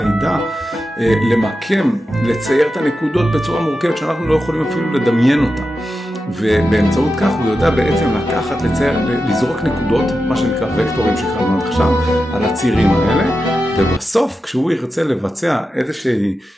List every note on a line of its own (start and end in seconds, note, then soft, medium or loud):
0.03 0.30 G#1 medium
0.03 0.31 G#2 medium
0.03 0.76 E5 medium
0.38 0.46 E3 soft
0.38 0.46 D4 soft
0.38 0.46 B4 soft
0.73 0.81 E3 soft
0.73 0.81 D4 soft
0.73 0.81 B4 soft
0.73 1.09 G#5 medium
1.07 1.34 G#1 medium
1.07 1.35 G#2 medium
1.07 1.42 B5 medium
1.42 1.50 E3 soft
1.42 1.50 D4 soft
1.42 1.50 B4 soft
1.42 1.77 G#5 medium
1.78 1.86 E3 soft
1.78 1.86 D4 soft
1.78 1.86 B4 soft
2.11 2.38 A1 medium
2.11 2.38 A2 medium
2.11 2.43 C5 medium
2.45 2.53 E3 soft
2.45 2.54 E4 soft
2.45 2.54 A4 soft
2.45 2.83 B4 medium
2.81 2.89 E3 soft
2.81 2.90 E4 soft
2.81 3.17 A4 medium
2.81 2.90 A4 soft
3.17 3.45 A1 medium
3.17 3.45 A2 medium
3.17 3.90 D5 medium
3.52 3.61 E3 soft
3.52 3.60 E4 soft
3.52 3.60 A4 soft
3.89 3.97 E3 soft
3.89 3.97 E4 soft
3.89 3.98 A4 soft
3.89 4.26 C5 medium
4.25 4.54 B1 soft
4.25 4.55 B2 medium
4.25 6.32 B4 medium
4.62 4.99 F#3 soft
4.62 4.71 B3 soft
4.62 4.72 F#4 soft
5.02 5.39 E3 soft
5.02 5.11 B3 soft
5.02 5.10 F#4 soft
5.38 5.67 B1 soft
5.38 5.68 B2 soft
5.38 5.76 D#3 soft
5.76 6.50 F#3 soft
5.76 5.84 B3 soft
5.76 5.85 F#4 soft
6.14 6.22 B3 soft
6.14 6.22 F#4 soft
6.49 6.79 E1 soft
6.49 6.79 E2 medium
6.49 8.62 B3 soft
6.49 7.00 E4 medium
6.49 7.00 E5 medium
6.49 8.56 G5 soft
6.85 6.98 G3 soft
6.85 6.93 G3 soft
6.85 6.98 B3 soft
6.85 6.94 B4 soft
6.85 6.93 E5 soft
7.03 7.21 G4 medium
7.03 7.22 G5 medium
7.21 7.34 G3 soft
7.21 7.30 G3 soft
7.21 7.34 B3 soft
7.21 7.28 A4 medium
7.21 7.30 B4 soft
7.21 7.30 E5 soft
7.21 7.39 A5 medium
7.39 7.55 F#4 medium
7.39 7.56 F#5 medium
7.55 7.84 E1 medium
7.55 7.85 E2 medium
7.55 8.25 G4 medium
7.55 8.26 G5 medium
7.91 7.99 G3 soft
7.91 8.04 G3 soft
7.91 8.04 B3 soft
7.91 7.99 B4 soft
7.91 7.99 E5 soft
8.26 8.38 G3 soft
8.26 8.34 G3 soft
8.26 8.39 B3 soft
8.26 8.60 F#4 medium
8.26 8.34 B4 soft
8.26 8.35 E5 soft
8.26 8.60 F#5 medium
8.59 8.88 E1 medium
8.59 8.88 E2 medium
8.59 10.68 C4 medium
8.59 8.93 E4 medium
8.59 8.94 E5 medium
8.59 10.64 F#5 medium
8.93 9.07 F#3 soft
8.93 9.02 A3 soft
8.93 9.07 C4 soft
8.93 9.29 F#4 medium
8.93 9.02 C5 soft
8.93 9.02 F#5 soft
8.93 9.29 F#5 medium
9.29 9.42 F#3 soft
9.29 9.38 A3 soft
9.29 9.42 C4 soft
9.29 9.47 E4 medium
9.29 9.38 C5 soft
9.29 9.36 E5 medium
9.29 9.37 F#5 soft
9.47 9.63 C4 medium
9.47 9.64 C5 medium
9.63 9.92 E1 medium
9.63 9.91 E2 medium
9.63 9.97 D4 medium
9.63 9.98 D5 medium
9.98 10.11 F#3 soft
9.98 10.06 A3 soft
9.98 10.11 C4 soft
9.98 10.67 C4 medium
9.98 10.69 C5 medium
9.98 10.06 C5 soft
9.98 10.06 F#5 soft
10.33 10.46 F#3 soft
10.33 10.42 A3 soft
10.33 10.46 C4 soft
10.33 10.42 C5 soft
10.33 10.43 F#5 soft
10.68 10.97 D#2 medium
10.68 12.57 B3 medium
10.68 11.21 F#4 medium
10.68 12.71 F#5 medium
10.68 11.19 F#5 medium
11.02 11.15 F#3 soft
11.02 11.11 F#3 soft
11.02 11.15 B3 medium
11.02 11.12 B4 soft
11.02 11.11 F#5 soft
11.20 11.38 A4 medium
11.20 11.38 A5 medium
11.38 11.51 F#3 soft
11.38 11.47 F#3 soft
11.38 11.51 B3 soft
11.38 11.56 B4 medium
11.38 11.47 B4 soft
11.38 11.47 F#5 medium
11.38 11.56 B5 medium
11.56 11.72 A4 medium
11.56 11.73 A5 medium
11.72 12.00 D#2 medium
11.72 12.01 D#2 medium
11.72 12.40 B4 medium
11.72 12.20 B5 medium
12.06 12.19 F#3 soft
12.06 12.15 F#3 soft
12.06 12.19 B3 soft
12.06 12.15 B4 soft
12.06 12.15 F#5 soft
12.41 12.54 F#3 medium
12.41 12.50 F#3 medium
12.41 12.54 B3 medium
12.41 12.48 A4 medium
12.41 12.50 B4 soft
12.41 12.50 F#5 medium
12.41 12.58 A5 medium
12.58 12.64 F#4 medium
12.58 12.75 F#5 medium
12.74 13.03 E1 medium
12.74 13.03 E2 medium
12.74 13.23 E2 medium
12.74 13.97 B3 medium
12.74 12.90 G4 medium
12.74 13.97 E5 medium
12.74 12.91 G5 medium
12.91 13.09 B4 medium
12.91 13.09 B5 medium
13.08 13.22 E3 medium
13.08 13.17 B3 medium
13.08 13.22 B3 medium
13.08 13.26 A4 medium
13.08 13.17 B4 soft
13.08 13.17 E5 soft
13.08 13.27 A5 medium
13.27 13.45 F#4 medium
13.27 13.45 F#5 medium
13.44 13.57 E3 medium
13.44 13.52 B3 medium
13.44 13.57 B3 medium
13.44 13.78 G4 medium
13.44 13.52 B4 medium
13.44 13.53 E5 medium
13.44 13.78 G5 medium
13.78 13.97 E1 medium
13.78 13.97 E2 medium
13.78 13.97 F#4 medium
13.78 13.97 F#5 medium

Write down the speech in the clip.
ידע אה, למקם, לצייר את הנקודות בצורה מורכבת שאנחנו לא יכולים אפילו לדמיין אותה. ובאמצעות כך הוא יודע בעצם לקחת, לצייר, לזרוק נקודות, מה שנקרא וקטורים שקראנו עד עכשיו, על הצירים האלה, ובסוף כשהוא ירצה לבצע איזושהי,